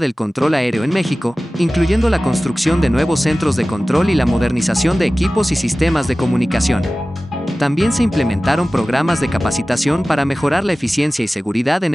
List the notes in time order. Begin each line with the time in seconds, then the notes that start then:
0.41 snare
0.73 snare
0.90 snare
1.05 snare
1.37 snare
1.54 snare
1.68 C#2 E3 B3 D#4 F#4, kick, crash
2.01 muted clean electric guitar stroke, closed hi-hat
2.17 E3 F#3 B3 D#4 F#4
2.33 snare, closed hi-hat
2.51 muted clean electric guitar stroke
2.64 C#2 E3 F#3 B3 D4 D#4 F#4, kick, snare, closed hi-hat
2.72 D#4
2.82 muted clean electric guitar stroke, kick
2.98 E3 B3 D#4 F#4, muted fingered electric bass stroke, closed hi-hat
3.15 C#3, muted clean electric guitar stroke
3.30 E3 B3 D#4 F#4, kick, snare, open hi-hat
3.47 F#2, muted clean electric guitar stroke
3.63 muted clean electric guitar stroke, snare, closed hi-hat
3.78 E3 F#3 B3 D#4, muted clean electric guitar stroke
3.95 E2 E3 B3 D#4 F#4, closed hi-hat
4.10 C2 E3 F#3 B3 D#4, muted clean electric guitar stroke, kick
4.27 C#2 E3 B3 D#4 F#4, kick, closed hi-hat
4.57 E3 F#3 B3 D#4, muted clean electric guitar stroke, closed hi-hat
4.75 B1 E3 B3 D#4 G#4
4.90 E3 F#3 B3 D#4, muted fingered electric bass stroke, muted clean electric guitar stroke, snare, closed hi-hat
5.08 C#2, muted clean electric guitar stroke
5.23 E3 B3 D#4 G#4, kick, closed hi-hat
5.40 B1, muted clean electric guitar stroke, kick
5.55 muted clean electric guitar stroke, closed hi-hat
5.72 C#2, kick, snare
5.87 E3 B3 D#4 F#4, open hi-hat
6.04 E2, muted clean electric guitar stroke, kick, snare
6.18 E3 F#3 B3 C4, muted clean electric guitar stroke, snare, closed hi-hat
6.26 C#4
6.36 muted clean electric guitar stroke
6.51 C#2 E3 B3 D#4 F#4, snare, closed hi-hat
6.68 F1 E3 B3 D#4 F#4
6.83 F#1 F#3 A#3 E4 G#4, kick, closed hi-hat
7.16 muted clean electric guitar stroke, closed hi-hat
7.32 E3 F#3 G#3 A#3 C#4 E4 G#4
7.47 snare, closed hi-hat
7.65 muted clean electric guitar stroke
7.79 F#1 E3 F#3 G#3 A#3 C#4 E4 G#4, kick, snare, closed hi-hat
7.97 muted clean electric guitar stroke, kick
8.12 F#3 A#3 E4 G#4, muted fingered electric bass stroke, closed hi-hat
8.29 F#2, muted clean electric guitar stroke
8.43 F#3 A#3 E4 G#4, kick, snare, open hi-hat
8.61 G#1, muted clean electric guitar stroke
8.76 muted clean electric guitar stroke, snare, closed hi-hat
8.92 E3 G#3 A#3 C#4, muted clean electric guitar stroke
9.08 F#1 F#3 A#3 E4 G#4, closed hi-hat
9.24 F1 E3 G#3 A#3 C#4, muted clean electric guitar stroke, kick, snare
9.40 F#1 F#3 A#3 E4 G#4, kick, closed hi-hat
9.71 E3 G#3 A#3 C#4, muted clean electric guitar stroke, closed hi-hat
9.88 E1 F#3 A#3 E4 A#4
10.03 E3 G#3 A#3 C#4, muted clean electric guitar stroke, muted fingered electric bass stroke, snare, closed hi-hat
10.21 F#1, muted clean electric guitar stroke
10.36 F#3 A#3 E4 A#4, kick, closed hi-hat
10.54 E1, muted clean electric guitar stroke, kick
10.68 muted clean electric guitar stroke, closed hi-hat
10.85 F#1, kick, snare
10.99 F#3 A#3 E4 G#4, open hi-hat
11.17 G#1 A#4, muted clean electric guitar stroke, kick, snare
11.31 E3 G#3 A#3 C#4, muted clean electric guitar stroke, snare
11.49 muted clean electric guitar stroke, high tom
11.64 F#1 F#3 A#3 E4 G#4, mid tom
11.80 F1 F#3 A#3 E4 G#4, floor tom